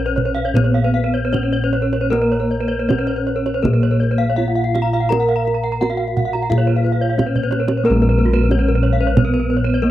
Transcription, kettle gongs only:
0.00 0.53 A#1 medium
0.00 1.28 A#4 medium
0.54 2.84 A#2 medium
1.33 1.41 B3 soft
2.12 4.34 A#4 medium
2.89 2.97 B3 soft
3.64 5.77 A#2 medium
4.38 4.46 B3 soft
5.10 7.14 A#4 medium
5.81 5.89 B3 soft
6.51 8.47 A#2 medium
7.19 7.27 B3 soft
7.85 9.79 A#4 medium
7.90 9.90 A#1 medium
8.50 8.58 B3 soft
9.83 9.90 B3 soft

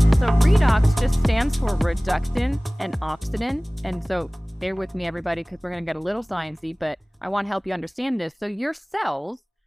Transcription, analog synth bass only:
0.00 0.89 A1 medium
0.97 2.36 E1 medium
2.37 2.56 B1 medium
3.21 3.40 A1 medium
3.49 5.38 A1 medium
5.45 7.06 E1 medium
7.13 7.71 G1 medium
7.70 7.89 A1 medium

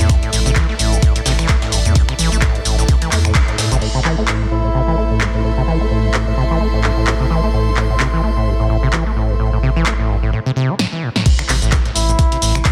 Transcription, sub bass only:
0.00 0.18 E2 loud
0.33 0.43 A1 medium
0.46 0.64 A1 medium
0.79 0.99 A1 medium
1.26 1.45 A1 medium
1.72 1.83 A1 medium
1.85 2.04 E2 loud
2.19 2.29 A1 loud
2.32 2.50 A1 medium
2.65 2.85 A1 medium
3.12 3.31 E2 loud
3.58 3.69 A2 loud
3.72 3.80 A1 loud
3.82 10.33 A1 medium
11.49 11.60 A1 loud
11.62 11.80 A1 medium
11.96 12.15 A1 medium
12.42 12.61 A1 medium

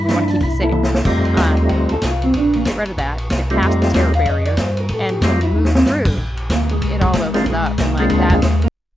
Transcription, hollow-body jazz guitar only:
0.10 0.42 F3 medium
0.10 0.42 A#3 medium
0.10 0.42 D4 medium
0.61 1.03 A#3 medium
0.61 1.03 E4 medium
0.61 1.03 A4 medium
1.73 1.91 C5 medium
1.91 2.02 A4 medium
2.05 2.23 F4 medium
2.24 2.35 C4 medium
2.37 2.55 D4 medium
2.56 2.62 A#3 medium
4.15 4.26 F5 medium
4.29 4.45 D#5 medium
4.46 4.58 D5 medium
4.61 4.79 C5 medium
4.80 4.91 A#4 medium
4.94 5.11 A4 medium
5.10 5.22 G4 medium
5.24 5.42 F4 medium
5.43 5.55 E4 medium
5.56 5.74 D#4 medium
5.75 5.82 C4 medium
6.53 6.71 A#3 medium
6.53 6.71 A#4 medium
6.71 7.00 G#3 medium
6.71 7.01 G#4 medium
7.02 7.32 G#3 medium
7.02 7.32 G#4 medium
7.34 7.47 A#3 medium
7.34 7.46 A#4 medium
7.50 7.97 G#3 medium
7.50 7.96 G#4 medium
7.82 8.00 A#3 medium
7.82 7.99 A#4 medium
7.99 8.29 G#3 medium
7.99 8.29 G#4 medium
8.31 8.60 G#3 medium
8.31 8.60 G#4 medium
8.64 8.68 A#3 medium
8.64 8.68 A#4 loud

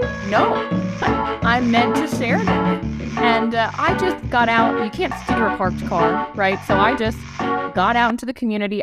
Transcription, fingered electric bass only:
0.01 0.57 A1 medium
0.72 1.00 A1 medium
1.07 1.21 A1 medium
1.42 1.98 A1 medium
2.12 2.40 A1 medium
2.47 2.61 A1 medium
2.82 3.39 D2 medium
3.53 3.81 G1 medium
3.88 4.02 C#2 medium
4.23 4.79 F#1 medium
4.93 5.21 B1 medium
5.29 5.43 F#2 medium
5.64 6.20 D2 medium
6.34 6.62 G1 medium
6.70 6.84 D2 medium
7.05 7.61 F#1 medium
7.75 8.03 B1 medium

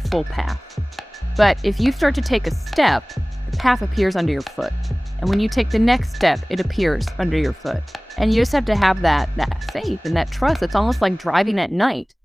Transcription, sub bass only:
0.00 0.33 G1 loud
0.34 0.55 C2 medium
1.21 1.42 A#1 medium
1.43 2.07 G1 loud
2.08 2.29 C2 medium
2.30 2.72 G1 medium
3.17 3.81 G1 loud
3.82 4.03 C2 medium
4.69 4.90 A#1 medium
4.91 5.55 G1 loud
5.56 5.76 C2 medium
5.78 6.20 G1 medium
6.65 7.29 G1 loud
7.30 7.50 C2 medium
8.17 8.37 A#1 medium
8.39 9.03 G1 loud
9.03 9.24 C2 medium
9.25 9.68 G1 medium
10.12 10.77 G1 loud
10.77 10.98 C2 medium

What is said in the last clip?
full path. But if you start to take a step the path appears under your foot. And when you take the next step, it appears under your foot. And you just have to have that that faith and that trust. It's almost like driving at night.